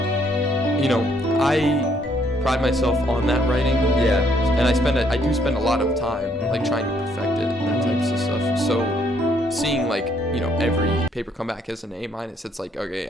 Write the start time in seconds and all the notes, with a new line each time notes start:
Already playing: G2 B3 F#4 D5 F#5
0.04 D5
0.24 B4
0.45 E5
0.64 D4 D5
0.84 G5
1.04 G4
1.24 E4 E5
1.44 F#5
1.63 D4 E5
1.83 D5 F#5
2.03 C2 B3 E4 B4
2.23 A4
2.43 C5
2.63 C4 B4
2.83 E5
3.03 G4
3.22 D4 C5
3.43 D5
3.62 C4 C5
3.82 A4 D5
4.02 B4
4.23 A4
4.43 C5
4.62 C4 B4
4.82 E5
5.02 G4
5.21 D4 C5
5.41 D5
5.61 C4 C5
5.81 A4 D5
6.01 G2 B3 F#4 D5
6.21 B4
6.41 E5
6.60 D4 D5
6.80 G4 G5
7.00 G4
7.20 E4 E5
7.40 F#5
7.60 D4 E5
7.80 D5 F#5
8.00 D5
8.19 B4
8.39 E5
8.59 D4 D5
8.79 G4 G5
8.99 G4
9.19 E4 E5
9.39 F#5
9.58 D4 E5
9.78 D5 F#5
9.98 E2 D4 G4 B4
10.18 A4
10.37 D5
10.58 D4 B4
10.77 G4 F#5
10.97 G4